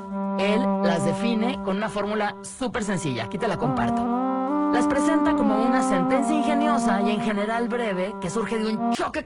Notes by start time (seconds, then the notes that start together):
Already playing: G3
0.07 G3
2.70 G3
3.63 A#3 C4
3.77 A#3
4.06 C4
4.50 D4
4.94 D4
5.36 C4
6.19 A#3
8.74 A#3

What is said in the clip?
Él las define con una fórmula súper sencilla. Aquí te la comparto las presenta como una sentencia ingeniosa y en general breve que surge de un choque